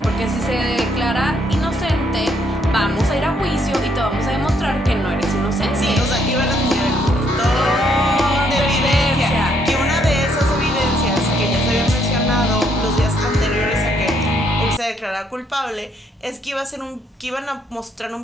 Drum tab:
CC |--------|--------|x-------|--------|
HH |o-o-o-o-|o-o-o-o-|o-o-o-o-|o-o-o-o-|
SD |--o---o-|--o---o-|--o---o-|--o--oo-|
BD |o---oo-o|o---oo--|o--oo---|o--oo---|

CC |--------|
HH |o-o-o-o-|
SD |--o---o-|
BD |o--oo---|